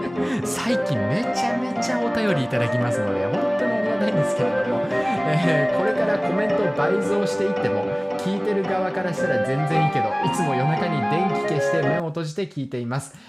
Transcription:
Already playing: harpsichord F2 G#3 C4 F4, recorder F4, violin section F4 F5
0.16 double bass section F1, cello section F2, harpsichord F2, viola section G#3
0.42 double bass section F1, cello section F2, harpsichord F2, viola section G#3
0.69 double bass section C2, cello section C2, harpsichord C2, viola section G3, violin section C4 D#4, recorder C5
0.82 recorder D5
0.95 cello section C2, double bass section C2, harpsichord C2, viola section G3, violin section C4 D#4, recorder D#5
1.22 cello section C2, double bass section C2, harpsichord C2 C4 D#4, viola section G3, violin section C4 D#4, recorder F5
1.36 recorder G5
1.48 cello section C2, double bass section C2, harpsichord C2, viola section G3, violin section C4 D#4, recorder D#5
1.75 double bass section A#1, cello section A#2, harpsichord A#2, viola section A#3, violin section D4 F4, recorder F5
1.89 recorder D#5
2.01 double bass section A#1, cello section A#2, harpsichord A#2, viola section A#3, violin section D4 F4, recorder D5
2.28 double bass section A#1, cello section A#2, harpsichord A#2 D4 F4, viola section A#3, violin section D4 F4, recorder C5
2.54 double bass section A#1, cello section A#2, harpsichord A#2, viola section A#3, violin section D4 F4, recorder D5
2.68 recorder D#5
2.80 double bass section B1, cello section B2, harpsichord B2, viola section G3, violin section D4 F4, recorder D5
2.95 recorder C5
3.07 double bass section B1, cello section B2, harpsichord B2, viola section G3, violin section D4 F4, recorder B4
3.33 double bass section B1, cello section B2, harpsichord B2 D4 F4, viola section G3, violin section D4 F4, recorder D5
3.60 double bass section B1, cello section B2, harpsichord B2, viola section G3, violin section D4 F4, recorder D#5
3.85 double bass section B1, cello section B2, harpsichord B2, viola section G3, violin section D4 F4, recorder D5
4.01 recorder C5
4.12 double bass section B1, cello section B2, harpsichord B2, viola section G3, violin section D4 F4, recorder D5
4.37 double bass section B1, cello section B2, harpsichord B2 D4 F4, viola section G3, violin section D4 F4, recorder B4
4.52 recorder C5
4.64 double bass section B1, cello section B2, harpsichord B2, viola section G3, violin section D4 F4, recorder B4
4.90 double bass section C2, cello section C3, harpsichord C3, viola section G3, violin section C4 G4, recorder D#5
5.04 recorder G5
5.17 double bass section C2, cello section C3, harpsichord C3, viola section G3, violin section C4 G4, recorder F5
5.43 double bass section C2, cello section C3, harpsichord C3 C4 D#4, viola section G3, violin section C4 G4, recorder D#5
5.69 double bass section C2, cello section C3, harpsichord C3, viola section G3, violin section C4 G4, recorder D5
5.83 recorder C5
5.96 double bass section F1, harpsichord F2, cello section F2, viola section D3, violin section D4 G#4, recorder D5
6.22 double bass section F1, harpsichord F2, cello section F2, viola section D3, violin section D4 G#4, recorder F5
6.35 recorder D#5
6.49 double bass section F1, cello section F2, harpsichord F2 D4 G#4, viola section D3, violin section D4 G#4, recorder D5
6.62 recorder C5
6.76 double bass section F1, cello section F2, harpsichord F2, viola section D3, violin section D4 G#4, recorder A#4
7.02 double bass section G1, harpsichord G2, cello section G2, viola section G3, violin section D4 G4, recorder B4
7.29 double bass section G1, cello section G2, harpsichord G2, viola section G3, violin section D4 G4
7.56 double bass section G1, harpsichord G2 B3 D4 G4, cello section G2, viola section G3, violin section D4 G4
7.83 double bass section G1, harpsichord G2, cello section G2, viola section G3, violin section D4 G4
8.10 double bass section G1, cello section G2, harpsichord G2 B3, viola section G3, violin section D4 G4
8.37 double bass section G1, harpsichord G2, cello section G2, viola section G3, violin section D4 G4
8.64 double bass section G1, cello section G2, harpsichord G2 B3 D4 G4, viola section G3, violin section D4 G4
8.91 double bass section G1, harpsichord G2, cello section G2, viola section G3, violin section D4 G4
9.17 double bass section E1, harpsichord E2, cello section E2, viola section G3, violin section G4, recorder C5
9.44 recorder E5
9.58 recorder F5
9.71 double bass section G1, cello section G2, harpsichord G2 C4 G4, violin section A#4, recorder G5
10.10 recorder G#5
10.23 double bass section F1, cello section F2, harpsichord F2, viola section A#3, violin section F4 G#4, recorder A#5
10.37 recorder G#5
10.50 recorder G5
10.76 double bass section G#1, cello section G#2, harpsichord G#2 F4 G#4, viola section G#3, violin section F4, recorder F5
11.03 recorder G#5
11.17 recorder G5
11.29 double bass section C#2, harpsichord C#3, cello section C#3, violin section G#4, recorder F5
11.44 recorder D#5
11.57 recorder C#5
11.82 double bass section C2, cello section C3, harpsichord C3 F4 G#4, viola section G#3, violin section G#4, recorder D#5

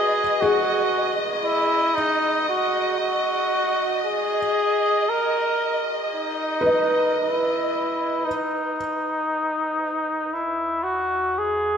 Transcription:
Already playing: flugelhorn G#4, felt piano B4 C#5, violin section D#5
0.41 flugelhorn F#4, felt piano G#4
1.44 flugelhorn E4
1.95 flugelhorn D#4
2.49 flugelhorn F#4
3.01 flugelhorn F#4
4.05 flugelhorn G#4
5.09 flugelhorn A#4
6.15 flugelhorn D#4
6.61 felt piano B4
6.66 felt piano D#5
7.21 flugelhorn E4
8.25 synth drone E2, flugelhorn D#4
10.34 flugelhorn E4
10.83 flugelhorn F#4
11.38 flugelhorn G#4

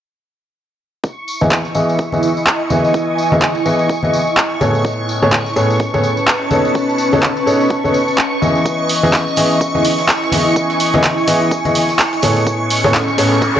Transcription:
1.04 ambient pad E4, string machine C#6, kick, tambourine
1.28 tambourine
1.41 grand piano E3 B3 E4 G#4 D#5, ambient pad D#5, tambourine, high conga
1.51 kick, clap, tambourine
1.65 tambourine
1.75 grand piano E3 B3 E4 G#4 D#5, tambourine
1.82 ambient pad G#5
1.89 tambourine
1.98 kick, tambourine
2.12 grand piano E3 B3 E4 G#4 D#5, tambourine, high conga
2.23 tambourine
2.37 tambourine
2.47 kick, clap, tambourine
2.70 grand piano E3 B3 E4 G#4 D#5, tambourine, high conga
2.84 tambourine
2.94 kick, tambourine
3.18 tambourine
3.32 grand piano E3 B3 E4 G#4 D#5, tambourine, high conga
3.42 kick, clap, tambourine
3.55 tambourine
3.66 grand piano E3 B3 E4 G#4 D#5, tambourine
3.79 tambourine
3.89 kick, tambourine
4.03 grand piano E3 B3 E4 G#4 D#5, tambourine, high conga
4.13 tambourine
4.27 tambourine
4.37 kick, clap, tambourine
4.61 grand piano A2 B3 G#4 A4 C#5, tambourine, high conga
4.75 tambourine
4.85 ambient pad C#4, kick, tambourine
5.09 tambourine
5.16 ambient pad B4
5.22 grand piano A2 B3 G#4 A4 C#5, tambourine, high conga
5.32 ambient pad A5, kick, clap, tambourine
5.46 tambourine
5.56 grand piano A2 B3 G#4 A4 C#5, tambourine
5.70 tambourine
5.80 kick, tambourine
5.94 grand piano A2 B3 G#4 A4 C#5, tambourine, high conga
6.04 tambourine
6.17 tambourine
6.27 kick, clap, tambourine
6.51 grand piano B2 B3 D#4 A4 C#5, tambourine, high conga
6.65 tambourine
6.75 kick, tambourine
6.89 tambourine
6.98 tambourine
7.13 grand piano B2 B3 D#4 A4 C#5, tambourine, high conga
7.23 kick, clap, tambourine
7.37 ambient pad D#5, tambourine
7.47 grand piano B2 B3 D#4 A4 C#5, tambourine
7.61 tambourine
7.70 kick, tambourine
7.84 grand piano B2 B3 D#4 A4 C#5, tambourine, high conga
7.94 tambourine
8.08 tambourine
8.18 kick, clap, tambourine
8.42 grand piano E3 B3 E4 G#4 D#5, tambourine, high conga
8.55 tambourine
8.66 ambient pad E4, kick, tambourine
8.89 open hi-hat, tambourine
9.03 grand piano E3 B3 E4 G#4 D#5, snare, tambourine, high conga
9.13 kick, snare, clap, tambourine
9.28 tambourine
9.36 grand piano E3 B3 E4 G#4 D#5, open hi-hat, tambourine
9.51 ambient pad G#5, tambourine
9.61 kick, tambourine
9.75 grand piano E3 B3 E4 G#4 D#5, tambourine, high conga
9.84 open hi-hat, tambourine
9.98 snare, tambourine
10.08 kick, snare, clap, tambourine
10.22 snare
10.32 grand piano E3 B3 E4 G#4 D#5, open hi-hat, tambourine, high conga
10.47 tambourine
10.56 kick, tambourine
10.70 snare
10.80 snare, open hi-hat, tambourine
10.93 grand piano E3 B3 E4 G#4 D#5, snare, tambourine, high conga
11.04 kick, snare, clap, tambourine
11.18 tambourine
11.27 grand piano E3 B3 E4 G#4 D#5, open hi-hat, tambourine
11.42 tambourine
11.51 kick, tambourine
11.65 grand piano E3 B3 E4 G#4 D#5, closed hi-hat, tambourine, high conga
11.75 open hi-hat, tambourine
11.89 snare, tambourine
11.99 kick, snare, clap, tambourine
12.13 snare
12.22 grand piano A2 B3 G#4 A4 C#5, open hi-hat, tambourine, high conga
12.36 snare, tambourine
12.47 ambient pad C#4, kick, tambourine, riser
12.63 ambient pad A4
12.70 open hi-hat, tambourine
12.84 grand piano A2 B3 G#4 A4 C#5, ambient pad B5, snare, tambourine, high conga
12.94 kick, snare, clap, tambourine
13.08 tambourine
13.18 grand piano A2 B3 G#4 A4 C#5, open hi-hat, tambourine
13.31 tambourine
13.42 kick, tambourine
13.56 grand piano A2 B3 G#4 A4 C#5

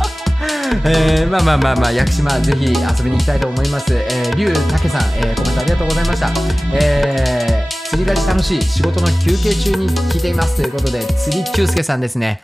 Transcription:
Already playing: violin section E4 E5
0.04 open hi-hat
0.18 closed hi-hat
0.26 kick, closed hi-hat
0.49 open hi-hat
0.63 closed hi-hat
0.71 wobble bass F1, cross-stick
0.86 cross-stick, closed hi-hat
0.94 synth stab A3 E4 G4, open hi-hat
1.08 kick, cross-stick, closed hi-hat
1.17 closed hi-hat
1.39 kick, open hi-hat
1.53 wobble bass C2
1.62 cross-stick
1.76 synth stab A3 E4 G4, kick, closed hi-hat
1.84 open hi-hat
1.99 wobble bass C2, closed hi-hat
2.07 wobble bass A1, violin section E4 E5, kick, closed hi-hat
2.30 open hi-hat
2.44 closed hi-hat
2.52 cross-stick
2.67 cross-stick, closed hi-hat
2.75 synth stab B3 C#4 G#4, open hi-hat
2.89 kick, cross-stick, closed hi-hat
2.97 closed hi-hat
3.12 wobble bass E2
3.20 kick, open hi-hat
3.34 wobble bass A1
3.42 cross-stick
3.57 kick, closed hi-hat
3.65 open hi-hat
3.79 closed hi-hat
3.87 kick, closed hi-hat
4.10 open hi-hat
4.24 closed hi-hat
4.32 wobble bass E2, cross-stick
4.47 cross-stick, closed hi-hat
4.55 synth stab B3 C#4 G#4, open hi-hat
4.69 kick, cross-stick, closed hi-hat
4.78 closed hi-hat
5.00 kick, open hi-hat
5.15 wobble bass E1
5.23 cross-stick
5.37 wobble bass A1, synth stab B3 C#4 G#4, closed hi-hat
5.45 wobble bass A1, open hi-hat
5.60 closed hi-hat
5.68 wobble bass D1, kick, closed hi-hat
5.90 open hi-hat
6.05 closed hi-hat
6.13 wobble bass A1, cross-stick
6.27 cross-stick, closed hi-hat
6.35 synth stab C#4 E4 F#4, open hi-hat
6.50 kick, cross-stick, closed hi-hat
6.58 closed hi-hat
6.73 wobble bass A1
6.81 kick, open hi-hat
6.95 wobble bass D1
7.03 cross-stick
7.18 kick, closed hi-hat
7.26 open hi-hat
7.40 closed hi-hat
7.48 kick, closed hi-hat
7.71 open hi-hat
7.85 closed hi-hat
7.93 wobble bass F1, cross-stick
8.08 cross-stick, closed hi-hat
8.16 synth stab A3 E4 G4, open hi-hat
8.30 kick, cross-stick, closed hi-hat
8.39 closed hi-hat
8.61 kick, open hi-hat
8.75 wobble bass F2
8.84 cross-stick
8.98 closed hi-hat
9.06 open hi-hat
9.21 closed hi-hat
9.28 wobble bass A1, violin section B3 B4, kick, closed hi-hat, crash, shaker
9.42 shaker
9.51 open hi-hat
9.66 closed hi-hat, shaker
9.74 cross-stick, shaker
9.88 cross-stick, closed hi-hat, shaker
9.96 synth stab B3 C#4 G#4, vibraphone B4, open hi-hat
10.10 kick, cross-stick, closed hi-hat, shaker
10.19 closed hi-hat, shaker
10.33 wobble bass E2, shaker
10.42 kick, open hi-hat
10.56 wobble bass A1, shaker
10.64 cross-stick, shaker
10.78 kick, closed hi-hat, shaker
10.87 open hi-hat
11.01 vibraphone C#5, closed hi-hat, shaker
11.09 vibraphone C#5, kick, closed hi-hat, shaker
11.23 shaker
11.32 vibraphone F#5, open hi-hat
11.46 closed hi-hat, shaker
11.54 wobble bass E2, cross-stick, shaker
11.69 cross-stick, closed hi-hat, shaker

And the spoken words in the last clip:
えー、まあまあまあまあ、屋久島ぜひ遊びに行きたいと思います。えー、竜武さん、えー、コメントありがとうございました。えー、釣りラジ楽しい。仕事の休憩中に聞いています。ということで、釣り久介さんですね。